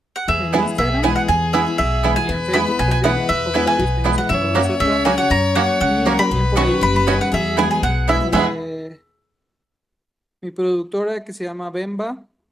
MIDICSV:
0, 0, Header, 1, 7, 480
1, 0, Start_track
1, 0, Key_signature, 4, "major"
1, 0, Tempo, 251889
1, 532, Time_signature, 4, 2, 24, 8
1, 20809, End_track
2, 0, Start_track
2, 0, Title_t, "Mandolin"
2, 0, Program_c, 0, 25
2, 301, Note_on_c, 0, 78, 77
2, 541, Note_off_c, 0, 78, 0
2, 542, Note_on_c, 0, 76, 78
2, 1428, Note_off_c, 0, 76, 0
2, 1494, Note_on_c, 0, 76, 81
2, 1938, Note_off_c, 0, 76, 0
2, 1974, Note_on_c, 0, 80, 83
2, 2196, Note_off_c, 0, 80, 0
2, 2204, Note_on_c, 0, 78, 75
2, 2299, Note_off_c, 0, 78, 0
2, 2449, Note_on_c, 0, 80, 88
2, 2893, Note_off_c, 0, 80, 0
2, 2919, Note_on_c, 0, 76, 81
2, 3374, Note_off_c, 0, 76, 0
2, 3397, Note_on_c, 0, 76, 87
2, 4072, Note_off_c, 0, 76, 0
2, 4117, Note_on_c, 0, 80, 86
2, 4783, Note_off_c, 0, 80, 0
2, 4830, Note_on_c, 0, 83, 91
2, 5314, Note_off_c, 0, 83, 0
2, 5321, Note_on_c, 0, 80, 93
2, 5529, Note_off_c, 0, 80, 0
2, 5552, Note_on_c, 0, 80, 86
2, 5773, Note_off_c, 0, 80, 0
2, 5788, Note_on_c, 0, 78, 83
2, 6257, Note_off_c, 0, 78, 0
2, 6265, Note_on_c, 0, 76, 85
2, 6940, Note_off_c, 0, 76, 0
2, 7000, Note_on_c, 0, 80, 93
2, 7659, Note_off_c, 0, 80, 0
2, 7963, Note_on_c, 0, 78, 82
2, 8175, Note_off_c, 0, 78, 0
2, 8177, Note_on_c, 0, 76, 85
2, 9071, Note_off_c, 0, 76, 0
2, 9151, Note_on_c, 0, 76, 93
2, 9616, Note_off_c, 0, 76, 0
2, 9624, Note_on_c, 0, 80, 87
2, 9851, Note_off_c, 0, 80, 0
2, 9865, Note_on_c, 0, 78, 85
2, 10108, Note_off_c, 0, 78, 0
2, 10117, Note_on_c, 0, 82, 95
2, 10557, Note_off_c, 0, 82, 0
2, 10584, Note_on_c, 0, 78, 89
2, 11048, Note_off_c, 0, 78, 0
2, 11071, Note_on_c, 0, 78, 99
2, 11787, Note_off_c, 0, 78, 0
2, 11795, Note_on_c, 0, 83, 101
2, 12459, Note_off_c, 0, 83, 0
2, 12519, Note_on_c, 0, 85, 105
2, 12961, Note_off_c, 0, 85, 0
2, 13008, Note_on_c, 0, 83, 106
2, 13228, Note_off_c, 0, 83, 0
2, 13262, Note_on_c, 0, 83, 88
2, 13468, Note_off_c, 0, 83, 0
2, 13487, Note_on_c, 0, 80, 90
2, 13708, Note_off_c, 0, 80, 0
2, 13741, Note_on_c, 0, 78, 84
2, 13971, Note_off_c, 0, 78, 0
2, 13984, Note_on_c, 0, 76, 93
2, 14417, Note_off_c, 0, 76, 0
2, 14458, Note_on_c, 0, 80, 93
2, 14664, Note_off_c, 0, 80, 0
2, 14687, Note_on_c, 0, 80, 83
2, 14903, Note_off_c, 0, 80, 0
2, 14925, Note_on_c, 0, 78, 98
2, 15410, Note_off_c, 0, 78, 0
2, 15418, Note_on_c, 0, 76, 74
2, 15747, Note_off_c, 0, 76, 0
2, 15875, Note_on_c, 0, 76, 81
2, 16106, Note_off_c, 0, 76, 0
2, 20809, End_track
3, 0, Start_track
3, 0, Title_t, "Fiddle"
3, 0, Program_c, 1, 110
3, 525, Note_on_c, 1, 68, 84
3, 4281, Note_off_c, 1, 68, 0
3, 4362, Note_on_c, 1, 71, 102
3, 5719, Note_off_c, 1, 71, 0
3, 5791, Note_on_c, 1, 71, 102
3, 7873, Note_off_c, 1, 71, 0
3, 8194, Note_on_c, 1, 73, 109
3, 11549, Note_on_c, 1, 70, 99
3, 11578, Note_off_c, 1, 73, 0
3, 12021, Note_on_c, 1, 71, 100
3, 12050, Note_off_c, 1, 70, 0
3, 13939, Note_off_c, 1, 71, 0
3, 13951, Note_on_c, 1, 68, 79
3, 15567, Note_off_c, 1, 68, 0
3, 15872, Note_on_c, 1, 68, 71
3, 16105, Note_off_c, 1, 68, 0
3, 20809, End_track
4, 0, Start_track
4, 0, Title_t, "Mandolin"
4, 0, Program_c, 2, 25
4, 1001, Note_on_c, 2, 59, 91
4, 1009, Note_on_c, 2, 64, 89
4, 1014, Note_on_c, 2, 71, 96
4, 1020, Note_on_c, 2, 80, 91
4, 1181, Note_off_c, 2, 59, 0
4, 1185, Note_off_c, 2, 64, 0
4, 1187, Note_off_c, 2, 71, 0
4, 1191, Note_off_c, 2, 80, 0
4, 1955, Note_on_c, 2, 59, 70
4, 1959, Note_on_c, 2, 64, 80
4, 1966, Note_on_c, 2, 71, 80
4, 1971, Note_on_c, 2, 80, 95
4, 2137, Note_off_c, 2, 59, 0
4, 2139, Note_off_c, 2, 64, 0
4, 2142, Note_off_c, 2, 71, 0
4, 2145, Note_off_c, 2, 80, 0
4, 2918, Note_on_c, 2, 59, 84
4, 2923, Note_on_c, 2, 64, 95
4, 2926, Note_on_c, 2, 71, 90
4, 2932, Note_on_c, 2, 80, 93
4, 3097, Note_off_c, 2, 59, 0
4, 3099, Note_off_c, 2, 64, 0
4, 3101, Note_off_c, 2, 71, 0
4, 3104, Note_off_c, 2, 80, 0
4, 3868, Note_on_c, 2, 59, 74
4, 3875, Note_on_c, 2, 64, 83
4, 3878, Note_on_c, 2, 71, 88
4, 3884, Note_on_c, 2, 80, 84
4, 4050, Note_off_c, 2, 59, 0
4, 4053, Note_off_c, 2, 64, 0
4, 4055, Note_off_c, 2, 71, 0
4, 4058, Note_off_c, 2, 80, 0
4, 4821, Note_on_c, 2, 59, 81
4, 4829, Note_on_c, 2, 64, 88
4, 4835, Note_on_c, 2, 71, 100
4, 4840, Note_on_c, 2, 80, 90
4, 5004, Note_off_c, 2, 59, 0
4, 5008, Note_off_c, 2, 64, 0
4, 5011, Note_off_c, 2, 71, 0
4, 5013, Note_off_c, 2, 80, 0
4, 5781, Note_on_c, 2, 59, 78
4, 5788, Note_on_c, 2, 64, 83
4, 5795, Note_on_c, 2, 71, 87
4, 5800, Note_on_c, 2, 80, 80
4, 5962, Note_off_c, 2, 59, 0
4, 5965, Note_off_c, 2, 64, 0
4, 5969, Note_off_c, 2, 71, 0
4, 5971, Note_off_c, 2, 80, 0
4, 6736, Note_on_c, 2, 59, 81
4, 6745, Note_on_c, 2, 64, 96
4, 6750, Note_on_c, 2, 71, 89
4, 6754, Note_on_c, 2, 80, 92
4, 6917, Note_off_c, 2, 59, 0
4, 6922, Note_off_c, 2, 64, 0
4, 6924, Note_off_c, 2, 71, 0
4, 6926, Note_off_c, 2, 80, 0
4, 7695, Note_on_c, 2, 59, 82
4, 7703, Note_on_c, 2, 64, 85
4, 7711, Note_on_c, 2, 71, 88
4, 7715, Note_on_c, 2, 80, 78
4, 7875, Note_off_c, 2, 59, 0
4, 7879, Note_off_c, 2, 64, 0
4, 7883, Note_off_c, 2, 71, 0
4, 7885, Note_off_c, 2, 80, 0
4, 8662, Note_on_c, 2, 58, 85
4, 8667, Note_on_c, 2, 66, 83
4, 8675, Note_on_c, 2, 73, 93
4, 8677, Note_on_c, 2, 78, 97
4, 8837, Note_off_c, 2, 58, 0
4, 8840, Note_off_c, 2, 66, 0
4, 8844, Note_off_c, 2, 73, 0
4, 8845, Note_off_c, 2, 78, 0
4, 9618, Note_on_c, 2, 58, 84
4, 9626, Note_on_c, 2, 66, 80
4, 9633, Note_on_c, 2, 73, 92
4, 9636, Note_on_c, 2, 78, 88
4, 9795, Note_off_c, 2, 58, 0
4, 9799, Note_off_c, 2, 66, 0
4, 9802, Note_off_c, 2, 73, 0
4, 9804, Note_off_c, 2, 78, 0
4, 10576, Note_on_c, 2, 58, 92
4, 10585, Note_on_c, 2, 66, 91
4, 10587, Note_on_c, 2, 73, 88
4, 10593, Note_on_c, 2, 78, 105
4, 10754, Note_off_c, 2, 58, 0
4, 10759, Note_off_c, 2, 66, 0
4, 10760, Note_off_c, 2, 73, 0
4, 10763, Note_off_c, 2, 78, 0
4, 11535, Note_on_c, 2, 58, 84
4, 11542, Note_on_c, 2, 66, 73
4, 11544, Note_on_c, 2, 73, 81
4, 11547, Note_on_c, 2, 78, 84
4, 11715, Note_off_c, 2, 58, 0
4, 11718, Note_off_c, 2, 66, 0
4, 11719, Note_off_c, 2, 73, 0
4, 11721, Note_off_c, 2, 78, 0
4, 12492, Note_on_c, 2, 61, 95
4, 12500, Note_on_c, 2, 66, 93
4, 12505, Note_on_c, 2, 75, 90
4, 12510, Note_on_c, 2, 83, 107
4, 12675, Note_off_c, 2, 61, 0
4, 12679, Note_off_c, 2, 66, 0
4, 12681, Note_off_c, 2, 75, 0
4, 12684, Note_off_c, 2, 83, 0
4, 13464, Note_on_c, 2, 61, 78
4, 13469, Note_on_c, 2, 66, 94
4, 13476, Note_on_c, 2, 75, 81
4, 13481, Note_on_c, 2, 83, 85
4, 13643, Note_off_c, 2, 61, 0
4, 13645, Note_off_c, 2, 66, 0
4, 13649, Note_off_c, 2, 75, 0
4, 13651, Note_off_c, 2, 83, 0
4, 14420, Note_on_c, 2, 59, 92
4, 14427, Note_on_c, 2, 64, 92
4, 14432, Note_on_c, 2, 71, 84
4, 14437, Note_on_c, 2, 80, 98
4, 14603, Note_off_c, 2, 59, 0
4, 14606, Note_off_c, 2, 64, 0
4, 14609, Note_off_c, 2, 71, 0
4, 14611, Note_off_c, 2, 80, 0
4, 15386, Note_on_c, 2, 59, 82
4, 15392, Note_on_c, 2, 64, 82
4, 15399, Note_on_c, 2, 71, 83
4, 15402, Note_on_c, 2, 80, 83
4, 15568, Note_off_c, 2, 59, 0
4, 15571, Note_off_c, 2, 64, 0
4, 15574, Note_off_c, 2, 71, 0
4, 15576, Note_off_c, 2, 80, 0
4, 15859, Note_on_c, 2, 59, 80
4, 15869, Note_on_c, 2, 64, 90
4, 15879, Note_on_c, 2, 71, 89
4, 15889, Note_on_c, 2, 80, 97
4, 16067, Note_off_c, 2, 59, 0
4, 16071, Note_off_c, 2, 64, 0
4, 16076, Note_off_c, 2, 71, 0
4, 16081, Note_off_c, 2, 80, 0
4, 20809, End_track
5, 0, Start_track
5, 0, Title_t, "Five-string banjo"
5, 0, Program_c, 3, 105
5, 1019, Note_on_c, 3, 59, 65
5, 1031, Note_on_c, 3, 64, 66
5, 1032, Note_off_c, 3, 64, 0
5, 1032, Note_on_c, 3, 64, 62
5, 1124, Note_off_c, 3, 59, 0
5, 1129, Note_off_c, 3, 64, 0
5, 1980, Note_on_c, 3, 59, 62
5, 1988, Note_on_c, 3, 64, 65
5, 2001, Note_off_c, 3, 64, 0
5, 2001, Note_on_c, 3, 64, 66
5, 2084, Note_off_c, 3, 59, 0
5, 2088, Note_off_c, 3, 64, 0
5, 2931, Note_on_c, 3, 59, 67
5, 2942, Note_on_c, 3, 64, 61
5, 2944, Note_off_c, 3, 64, 0
5, 2944, Note_on_c, 3, 64, 60
5, 2982, Note_off_c, 3, 64, 0
5, 3037, Note_off_c, 3, 59, 0
5, 3894, Note_on_c, 3, 59, 65
5, 3903, Note_on_c, 3, 64, 62
5, 3997, Note_off_c, 3, 59, 0
5, 4000, Note_off_c, 3, 64, 0
5, 4846, Note_on_c, 3, 59, 67
5, 4860, Note_on_c, 3, 64, 64
5, 4861, Note_off_c, 3, 64, 0
5, 4861, Note_on_c, 3, 64, 63
5, 4951, Note_off_c, 3, 59, 0
5, 4957, Note_off_c, 3, 64, 0
5, 5801, Note_on_c, 3, 59, 64
5, 5815, Note_on_c, 3, 64, 60
5, 5906, Note_off_c, 3, 59, 0
5, 5912, Note_off_c, 3, 64, 0
5, 6767, Note_on_c, 3, 59, 65
5, 6781, Note_on_c, 3, 64, 63
5, 6868, Note_off_c, 3, 59, 0
5, 6873, Note_off_c, 3, 64, 0
5, 7724, Note_on_c, 3, 59, 61
5, 7730, Note_on_c, 3, 64, 60
5, 7740, Note_off_c, 3, 64, 0
5, 7740, Note_on_c, 3, 64, 60
5, 7823, Note_off_c, 3, 59, 0
5, 7828, Note_off_c, 3, 64, 0
5, 8672, Note_on_c, 3, 58, 64
5, 8682, Note_on_c, 3, 61, 61
5, 8689, Note_on_c, 3, 66, 62
5, 8776, Note_off_c, 3, 58, 0
5, 8781, Note_off_c, 3, 61, 0
5, 8782, Note_off_c, 3, 66, 0
5, 9637, Note_on_c, 3, 58, 63
5, 9645, Note_on_c, 3, 61, 62
5, 9650, Note_on_c, 3, 66, 62
5, 9738, Note_off_c, 3, 58, 0
5, 9740, Note_off_c, 3, 61, 0
5, 9744, Note_off_c, 3, 66, 0
5, 10595, Note_on_c, 3, 58, 65
5, 10608, Note_on_c, 3, 61, 64
5, 10609, Note_on_c, 3, 66, 63
5, 10698, Note_off_c, 3, 58, 0
5, 10701, Note_off_c, 3, 61, 0
5, 10704, Note_off_c, 3, 66, 0
5, 11557, Note_on_c, 3, 58, 64
5, 11567, Note_on_c, 3, 61, 61
5, 11567, Note_on_c, 3, 66, 59
5, 11659, Note_off_c, 3, 58, 0
5, 11661, Note_off_c, 3, 61, 0
5, 11663, Note_off_c, 3, 66, 0
5, 12521, Note_on_c, 3, 59, 64
5, 12528, Note_on_c, 3, 61, 64
5, 12530, Note_on_c, 3, 66, 65
5, 12622, Note_off_c, 3, 59, 0
5, 12624, Note_off_c, 3, 61, 0
5, 12626, Note_off_c, 3, 66, 0
5, 13480, Note_on_c, 3, 59, 60
5, 13490, Note_on_c, 3, 61, 60
5, 13491, Note_on_c, 3, 66, 65
5, 13584, Note_off_c, 3, 59, 0
5, 13586, Note_off_c, 3, 61, 0
5, 13589, Note_off_c, 3, 66, 0
5, 14443, Note_on_c, 3, 59, 65
5, 14454, Note_on_c, 3, 64, 65
5, 14455, Note_off_c, 3, 64, 0
5, 14455, Note_on_c, 3, 64, 66
5, 14547, Note_off_c, 3, 59, 0
5, 14553, Note_off_c, 3, 64, 0
5, 15409, Note_on_c, 3, 59, 59
5, 15414, Note_on_c, 3, 64, 58
5, 15422, Note_off_c, 3, 64, 0
5, 15422, Note_on_c, 3, 64, 65
5, 15512, Note_off_c, 3, 59, 0
5, 15518, Note_off_c, 3, 64, 0
5, 15875, Note_on_c, 3, 56, 75
5, 15912, Note_on_c, 3, 59, 75
5, 15952, Note_on_c, 3, 64, 73
5, 15990, Note_on_c, 3, 68, 77
5, 16106, Note_off_c, 3, 56, 0
5, 16126, Note_off_c, 3, 59, 0
5, 16147, Note_off_c, 3, 64, 0
5, 16168, Note_off_c, 3, 68, 0
5, 20809, End_track
6, 0, Start_track
6, 0, Title_t, "Steel-string acoustic guitar"
6, 0, Program_c, 4, 25
6, 536, Note_on_c, 4, 40, 86
6, 1016, Note_on_c, 4, 52, 64
6, 1024, Note_on_c, 4, 56, 64
6, 1038, Note_on_c, 4, 59, 69
6, 1041, Note_on_c, 4, 64, 74
6, 1233, Note_off_c, 4, 64, 0
6, 1249, Note_off_c, 4, 52, 0
6, 1253, Note_off_c, 4, 56, 0
6, 1256, Note_on_c, 4, 64, 52
6, 1260, Note_off_c, 4, 59, 0
6, 1286, Note_on_c, 4, 59, 44
6, 1445, Note_off_c, 4, 40, 0
6, 1481, Note_off_c, 4, 64, 0
6, 1489, Note_on_c, 4, 47, 91
6, 1496, Note_off_c, 4, 59, 0
6, 1970, Note_on_c, 4, 52, 65
6, 1979, Note_on_c, 4, 56, 67
6, 1985, Note_on_c, 4, 59, 69
6, 1998, Note_on_c, 4, 64, 73
6, 2400, Note_off_c, 4, 47, 0
6, 2425, Note_off_c, 4, 52, 0
6, 2429, Note_off_c, 4, 56, 0
6, 2433, Note_off_c, 4, 59, 0
6, 2439, Note_off_c, 4, 64, 0
6, 2454, Note_on_c, 4, 40, 84
6, 2927, Note_on_c, 4, 52, 67
6, 2936, Note_on_c, 4, 56, 70
6, 2945, Note_on_c, 4, 59, 69
6, 2953, Note_on_c, 4, 64, 73
6, 3146, Note_off_c, 4, 64, 0
6, 3161, Note_off_c, 4, 52, 0
6, 3166, Note_off_c, 4, 56, 0
6, 3168, Note_on_c, 4, 64, 52
6, 3170, Note_off_c, 4, 59, 0
6, 3200, Note_on_c, 4, 59, 44
6, 3361, Note_off_c, 4, 40, 0
6, 3394, Note_off_c, 4, 64, 0
6, 3410, Note_off_c, 4, 59, 0
6, 3410, Note_on_c, 4, 47, 92
6, 3881, Note_on_c, 4, 52, 64
6, 3894, Note_on_c, 4, 56, 68
6, 3904, Note_on_c, 4, 59, 67
6, 3912, Note_on_c, 4, 64, 73
6, 4112, Note_off_c, 4, 64, 0
6, 4116, Note_off_c, 4, 52, 0
6, 4123, Note_off_c, 4, 56, 0
6, 4128, Note_off_c, 4, 59, 0
6, 4135, Note_on_c, 4, 64, 56
6, 4162, Note_on_c, 4, 59, 44
6, 4316, Note_off_c, 4, 47, 0
6, 4355, Note_off_c, 4, 64, 0
6, 4361, Note_on_c, 4, 40, 91
6, 4369, Note_off_c, 4, 59, 0
6, 4832, Note_on_c, 4, 52, 66
6, 4845, Note_on_c, 4, 56, 68
6, 4853, Note_on_c, 4, 59, 64
6, 4860, Note_on_c, 4, 64, 71
6, 5058, Note_off_c, 4, 64, 0
6, 5069, Note_off_c, 4, 52, 0
6, 5076, Note_off_c, 4, 56, 0
6, 5080, Note_off_c, 4, 59, 0
6, 5081, Note_on_c, 4, 64, 60
6, 5107, Note_on_c, 4, 59, 49
6, 5270, Note_off_c, 4, 40, 0
6, 5306, Note_off_c, 4, 64, 0
6, 5319, Note_off_c, 4, 59, 0
6, 5321, Note_on_c, 4, 47, 90
6, 5794, Note_on_c, 4, 52, 63
6, 5808, Note_on_c, 4, 56, 65
6, 5822, Note_on_c, 4, 59, 73
6, 5824, Note_on_c, 4, 64, 75
6, 6228, Note_off_c, 4, 47, 0
6, 6248, Note_off_c, 4, 52, 0
6, 6256, Note_off_c, 4, 56, 0
6, 6263, Note_off_c, 4, 59, 0
6, 6264, Note_off_c, 4, 64, 0
6, 6278, Note_on_c, 4, 40, 89
6, 6742, Note_on_c, 4, 52, 59
6, 6755, Note_on_c, 4, 56, 68
6, 6763, Note_on_c, 4, 59, 69
6, 6772, Note_on_c, 4, 64, 75
6, 7184, Note_off_c, 4, 40, 0
6, 7201, Note_off_c, 4, 52, 0
6, 7207, Note_off_c, 4, 56, 0
6, 7211, Note_off_c, 4, 59, 0
6, 7216, Note_off_c, 4, 64, 0
6, 7230, Note_on_c, 4, 47, 91
6, 7705, Note_on_c, 4, 52, 62
6, 7715, Note_on_c, 4, 56, 64
6, 7721, Note_on_c, 4, 59, 65
6, 7734, Note_on_c, 4, 64, 72
6, 8139, Note_off_c, 4, 47, 0
6, 8161, Note_off_c, 4, 52, 0
6, 8166, Note_off_c, 4, 56, 0
6, 8169, Note_off_c, 4, 59, 0
6, 8175, Note_off_c, 4, 64, 0
6, 8186, Note_on_c, 4, 42, 85
6, 8661, Note_on_c, 4, 54, 61
6, 8680, Note_on_c, 4, 58, 70
6, 8683, Note_on_c, 4, 61, 64
6, 8692, Note_on_c, 4, 66, 70
6, 9097, Note_off_c, 4, 42, 0
6, 9118, Note_off_c, 4, 54, 0
6, 9127, Note_off_c, 4, 58, 0
6, 9129, Note_off_c, 4, 61, 0
6, 9134, Note_off_c, 4, 66, 0
6, 9149, Note_on_c, 4, 49, 91
6, 9623, Note_on_c, 4, 54, 65
6, 9638, Note_on_c, 4, 58, 67
6, 9644, Note_on_c, 4, 61, 72
6, 9650, Note_on_c, 4, 66, 75
6, 9854, Note_off_c, 4, 66, 0
6, 9858, Note_off_c, 4, 54, 0
6, 9865, Note_off_c, 4, 58, 0
6, 9869, Note_off_c, 4, 61, 0
6, 9877, Note_on_c, 4, 66, 65
6, 9901, Note_on_c, 4, 61, 51
6, 10058, Note_off_c, 4, 49, 0
6, 10098, Note_off_c, 4, 66, 0
6, 10102, Note_on_c, 4, 42, 86
6, 10110, Note_off_c, 4, 61, 0
6, 10580, Note_on_c, 4, 54, 61
6, 10593, Note_on_c, 4, 58, 68
6, 10607, Note_on_c, 4, 61, 67
6, 10616, Note_on_c, 4, 66, 71
6, 11016, Note_off_c, 4, 42, 0
6, 11038, Note_off_c, 4, 54, 0
6, 11045, Note_off_c, 4, 58, 0
6, 11052, Note_off_c, 4, 61, 0
6, 11056, Note_off_c, 4, 66, 0
6, 11061, Note_on_c, 4, 49, 93
6, 11539, Note_on_c, 4, 54, 68
6, 11545, Note_on_c, 4, 58, 70
6, 11562, Note_on_c, 4, 61, 67
6, 11565, Note_on_c, 4, 66, 68
6, 11977, Note_off_c, 4, 49, 0
6, 11999, Note_off_c, 4, 54, 0
6, 12002, Note_off_c, 4, 58, 0
6, 12011, Note_off_c, 4, 61, 0
6, 12012, Note_off_c, 4, 66, 0
6, 12029, Note_on_c, 4, 47, 93
6, 12478, Note_off_c, 4, 47, 0
6, 12501, Note_on_c, 4, 47, 64
6, 12509, Note_on_c, 4, 51, 71
6, 12521, Note_on_c, 4, 61, 73
6, 12527, Note_on_c, 4, 66, 68
6, 12962, Note_off_c, 4, 47, 0
6, 12966, Note_off_c, 4, 51, 0
6, 12972, Note_off_c, 4, 61, 0
6, 12975, Note_off_c, 4, 66, 0
6, 12983, Note_on_c, 4, 42, 97
6, 13474, Note_on_c, 4, 47, 66
6, 13485, Note_on_c, 4, 51, 67
6, 13489, Note_on_c, 4, 61, 76
6, 13500, Note_on_c, 4, 66, 72
6, 13902, Note_off_c, 4, 42, 0
6, 13930, Note_off_c, 4, 47, 0
6, 13936, Note_off_c, 4, 51, 0
6, 13938, Note_off_c, 4, 61, 0
6, 13942, Note_on_c, 4, 40, 92
6, 13943, Note_off_c, 4, 66, 0
6, 14422, Note_on_c, 4, 52, 62
6, 14431, Note_on_c, 4, 56, 68
6, 14443, Note_on_c, 4, 59, 68
6, 14454, Note_on_c, 4, 64, 75
6, 14863, Note_off_c, 4, 40, 0
6, 14887, Note_off_c, 4, 52, 0
6, 14891, Note_off_c, 4, 56, 0
6, 14897, Note_off_c, 4, 59, 0
6, 14902, Note_off_c, 4, 64, 0
6, 14926, Note_on_c, 4, 47, 87
6, 15388, Note_on_c, 4, 52, 67
6, 15397, Note_on_c, 4, 56, 66
6, 15407, Note_on_c, 4, 59, 65
6, 15414, Note_on_c, 4, 64, 74
6, 15608, Note_off_c, 4, 64, 0
6, 15629, Note_off_c, 4, 52, 0
6, 15631, Note_on_c, 4, 64, 56
6, 15634, Note_off_c, 4, 56, 0
6, 15639, Note_off_c, 4, 59, 0
6, 15662, Note_on_c, 4, 59, 48
6, 15838, Note_off_c, 4, 47, 0
6, 15859, Note_off_c, 4, 59, 0
6, 15862, Note_on_c, 4, 40, 82
6, 15864, Note_off_c, 4, 64, 0
6, 15865, Note_on_c, 4, 47, 87
6, 15872, Note_on_c, 4, 52, 78
6, 15880, Note_on_c, 4, 56, 86
6, 15882, Note_on_c, 4, 59, 88
6, 15892, Note_on_c, 4, 64, 98
6, 16068, Note_off_c, 4, 40, 0
6, 16069, Note_off_c, 4, 47, 0
6, 16073, Note_off_c, 4, 52, 0
6, 16077, Note_off_c, 4, 56, 0
6, 16078, Note_off_c, 4, 59, 0
6, 16083, Note_off_c, 4, 64, 0
6, 20809, End_track
7, 0, Start_track
7, 0, Title_t, "Upright bass"
7, 0, Program_c, 5, 32
7, 527, Note_on_c, 5, 40, 91
7, 1193, Note_off_c, 5, 40, 0
7, 1488, Note_on_c, 5, 35, 82
7, 2153, Note_off_c, 5, 35, 0
7, 2440, Note_on_c, 5, 40, 93
7, 3107, Note_off_c, 5, 40, 0
7, 3407, Note_on_c, 5, 35, 80
7, 4069, Note_off_c, 5, 35, 0
7, 4354, Note_on_c, 5, 40, 91
7, 5019, Note_off_c, 5, 40, 0
7, 5316, Note_on_c, 5, 35, 84
7, 5979, Note_off_c, 5, 35, 0
7, 6268, Note_on_c, 5, 40, 85
7, 6932, Note_off_c, 5, 40, 0
7, 7218, Note_on_c, 5, 35, 84
7, 7885, Note_off_c, 5, 35, 0
7, 8183, Note_on_c, 5, 42, 92
7, 8848, Note_off_c, 5, 42, 0
7, 9142, Note_on_c, 5, 37, 86
7, 9808, Note_off_c, 5, 37, 0
7, 10103, Note_on_c, 5, 42, 97
7, 10770, Note_off_c, 5, 42, 0
7, 11061, Note_on_c, 5, 37, 88
7, 11729, Note_off_c, 5, 37, 0
7, 12018, Note_on_c, 5, 35, 89
7, 12688, Note_off_c, 5, 35, 0
7, 12980, Note_on_c, 5, 30, 83
7, 13651, Note_off_c, 5, 30, 0
7, 13945, Note_on_c, 5, 40, 90
7, 14616, Note_off_c, 5, 40, 0
7, 14901, Note_on_c, 5, 35, 83
7, 15575, Note_off_c, 5, 35, 0
7, 15865, Note_on_c, 5, 40, 91
7, 16101, Note_off_c, 5, 40, 0
7, 20809, End_track
0, 0, End_of_file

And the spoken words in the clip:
en Instagram y en Facebook también, Octavio Espinosa con doble Z. Y también por ahí mi, eh, mi productora que se llama Bemba,